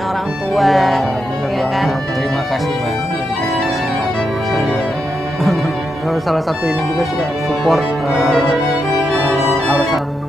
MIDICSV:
0, 0, Header, 1, 5, 480
1, 0, Start_track
1, 0, Key_signature, 2, "major"
1, 0, Tempo, 519031
1, 236, Time_signature, 6, 3, 24, 8
1, 4073, Tempo, 530035
1, 6473, Tempo, 513699
1, 9211, End_track
2, 0, Start_track
2, 0, Title_t, "Violin"
2, 0, Program_c, 0, 40
2, 226, Note_on_c, 0, 81, 56
2, 455, Note_off_c, 0, 81, 0
2, 468, Note_on_c, 0, 79, 53
2, 542, Note_off_c, 0, 79, 0
2, 708, Note_on_c, 0, 78, 54
2, 831, Note_off_c, 0, 78, 0
2, 836, Note_on_c, 0, 76, 49
2, 945, Note_off_c, 0, 76, 0
2, 950, Note_on_c, 0, 74, 54
2, 1024, Note_off_c, 0, 74, 0
2, 1202, Note_on_c, 0, 73, 53
2, 1327, Note_on_c, 0, 74, 49
2, 1341, Note_off_c, 0, 73, 0
2, 1434, Note_off_c, 0, 74, 0
2, 1439, Note_on_c, 0, 76, 57
2, 1674, Note_off_c, 0, 76, 0
2, 1679, Note_on_c, 0, 78, 56
2, 1753, Note_off_c, 0, 78, 0
2, 1916, Note_on_c, 0, 76, 54
2, 1964, Note_off_c, 0, 76, 0
2, 2037, Note_on_c, 0, 76, 55
2, 2157, Note_on_c, 0, 78, 63
2, 2170, Note_off_c, 0, 76, 0
2, 2391, Note_on_c, 0, 79, 75
2, 2405, Note_off_c, 0, 78, 0
2, 3107, Note_on_c, 0, 83, 84
2, 3121, Note_off_c, 0, 79, 0
2, 3351, Note_on_c, 0, 81, 70
2, 3365, Note_off_c, 0, 83, 0
2, 3582, Note_on_c, 0, 79, 77
2, 3596, Note_off_c, 0, 81, 0
2, 3716, Note_on_c, 0, 78, 64
2, 3730, Note_off_c, 0, 79, 0
2, 3822, Note_off_c, 0, 78, 0
2, 3828, Note_on_c, 0, 76, 74
2, 3902, Note_off_c, 0, 76, 0
2, 4073, Note_on_c, 0, 79, 70
2, 4307, Note_off_c, 0, 79, 0
2, 4312, Note_on_c, 0, 78, 61
2, 4434, Note_on_c, 0, 76, 56
2, 4448, Note_off_c, 0, 78, 0
2, 4548, Note_on_c, 0, 74, 61
2, 4562, Note_off_c, 0, 76, 0
2, 5759, Note_off_c, 0, 74, 0
2, 5991, Note_on_c, 0, 81, 69
2, 6232, Note_on_c, 0, 79, 67
2, 6245, Note_off_c, 0, 81, 0
2, 6472, Note_on_c, 0, 78, 67
2, 6486, Note_off_c, 0, 79, 0
2, 6596, Note_on_c, 0, 76, 62
2, 6610, Note_off_c, 0, 78, 0
2, 6705, Note_off_c, 0, 76, 0
2, 6710, Note_on_c, 0, 74, 69
2, 6951, Note_on_c, 0, 73, 63
2, 6965, Note_off_c, 0, 74, 0
2, 7074, Note_off_c, 0, 73, 0
2, 7078, Note_on_c, 0, 74, 67
2, 7177, Note_off_c, 0, 74, 0
2, 7183, Note_on_c, 0, 76, 70
2, 7258, Note_off_c, 0, 76, 0
2, 7427, Note_on_c, 0, 78, 80
2, 7656, Note_on_c, 0, 76, 78
2, 7670, Note_off_c, 0, 78, 0
2, 7781, Note_off_c, 0, 76, 0
2, 7786, Note_on_c, 0, 76, 75
2, 7836, Note_off_c, 0, 76, 0
2, 7905, Note_on_c, 0, 78, 77
2, 8142, Note_off_c, 0, 78, 0
2, 8147, Note_on_c, 0, 79, 82
2, 8386, Note_off_c, 0, 79, 0
2, 8393, Note_on_c, 0, 81, 86
2, 8628, Note_off_c, 0, 81, 0
2, 8640, Note_on_c, 0, 83, 91
2, 8863, Note_off_c, 0, 83, 0
2, 8868, Note_on_c, 0, 81, 88
2, 9100, Note_off_c, 0, 81, 0
2, 9106, Note_on_c, 0, 85, 81
2, 9155, Note_off_c, 0, 85, 0
2, 9211, End_track
3, 0, Start_track
3, 0, Title_t, "Viola"
3, 0, Program_c, 1, 41
3, 472, Note_on_c, 1, 66, 35
3, 546, Note_off_c, 1, 66, 0
3, 716, Note_on_c, 1, 66, 34
3, 790, Note_off_c, 1, 66, 0
3, 1193, Note_on_c, 1, 66, 37
3, 1267, Note_off_c, 1, 66, 0
3, 1443, Note_on_c, 1, 66, 38
3, 1516, Note_off_c, 1, 66, 0
3, 1916, Note_on_c, 1, 64, 40
3, 1990, Note_off_c, 1, 64, 0
3, 2161, Note_on_c, 1, 64, 40
3, 2235, Note_off_c, 1, 64, 0
3, 2634, Note_on_c, 1, 64, 42
3, 2708, Note_off_c, 1, 64, 0
3, 2869, Note_on_c, 1, 64, 47
3, 2943, Note_off_c, 1, 64, 0
3, 3109, Note_on_c, 1, 64, 59
3, 3467, Note_on_c, 1, 66, 54
3, 3481, Note_off_c, 1, 64, 0
3, 3830, Note_on_c, 1, 67, 54
3, 3844, Note_off_c, 1, 66, 0
3, 4547, Note_off_c, 1, 67, 0
3, 4553, Note_on_c, 1, 66, 49
3, 5791, Note_off_c, 1, 66, 0
3, 5994, Note_on_c, 1, 66, 56
3, 6707, Note_on_c, 1, 69, 62
3, 6721, Note_off_c, 1, 66, 0
3, 7430, Note_off_c, 1, 69, 0
3, 7435, Note_on_c, 1, 71, 73
3, 8139, Note_off_c, 1, 71, 0
3, 8148, Note_on_c, 1, 67, 69
3, 8876, Note_on_c, 1, 64, 72
3, 8890, Note_off_c, 1, 67, 0
3, 9211, Note_off_c, 1, 64, 0
3, 9211, End_track
4, 0, Start_track
4, 0, Title_t, "Violin"
4, 0, Program_c, 2, 40
4, 0, Note_on_c, 2, 69, 38
4, 109, Note_off_c, 2, 69, 0
4, 125, Note_on_c, 2, 67, 34
4, 172, Note_off_c, 2, 67, 0
4, 231, Note_on_c, 2, 66, 53
4, 1639, Note_off_c, 2, 66, 0
4, 1685, Note_on_c, 2, 74, 50
4, 2386, Note_off_c, 2, 74, 0
4, 2398, Note_on_c, 2, 71, 58
4, 2631, Note_off_c, 2, 71, 0
4, 2639, Note_on_c, 2, 69, 48
4, 2713, Note_off_c, 2, 69, 0
4, 2872, Note_on_c, 2, 67, 53
4, 3116, Note_on_c, 2, 66, 60
4, 3130, Note_off_c, 2, 67, 0
4, 3827, Note_on_c, 2, 64, 65
4, 3841, Note_off_c, 2, 66, 0
4, 4551, Note_on_c, 2, 66, 46
4, 4565, Note_off_c, 2, 64, 0
4, 5640, Note_off_c, 2, 66, 0
4, 6001, Note_on_c, 2, 66, 49
4, 6677, Note_off_c, 2, 66, 0
4, 6711, Note_on_c, 2, 66, 58
4, 7422, Note_off_c, 2, 66, 0
4, 7441, Note_on_c, 2, 64, 57
4, 8142, Note_off_c, 2, 64, 0
4, 8157, Note_on_c, 2, 64, 70
4, 8859, Note_off_c, 2, 64, 0
4, 8869, Note_on_c, 2, 64, 63
4, 9211, Note_off_c, 2, 64, 0
4, 9211, End_track
5, 0, Start_track
5, 0, Title_t, "Cello"
5, 0, Program_c, 3, 42
5, 238, Note_on_c, 3, 50, 50
5, 815, Note_off_c, 3, 50, 0
5, 956, Note_on_c, 3, 45, 49
5, 1533, Note_off_c, 3, 45, 0
5, 1680, Note_on_c, 3, 50, 56
5, 2253, Note_off_c, 3, 50, 0
5, 2398, Note_on_c, 3, 50, 58
5, 2967, Note_off_c, 3, 50, 0
5, 3120, Note_on_c, 3, 49, 57
5, 3796, Note_off_c, 3, 49, 0
5, 3831, Note_on_c, 3, 45, 59
5, 4554, Note_on_c, 3, 50, 50
5, 4568, Note_off_c, 3, 45, 0
5, 5817, Note_off_c, 3, 50, 0
5, 5998, Note_on_c, 3, 50, 55
5, 8834, Note_off_c, 3, 50, 0
5, 8869, Note_on_c, 3, 49, 65
5, 9211, Note_off_c, 3, 49, 0
5, 9211, End_track
0, 0, End_of_file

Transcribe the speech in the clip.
orang tua. Iya, Iya kan? banget. Terima kasih banget udah dikasih kesempatan bisa. Iya. Eh, Salah satu ini juga sih kak support eh, eh, alasan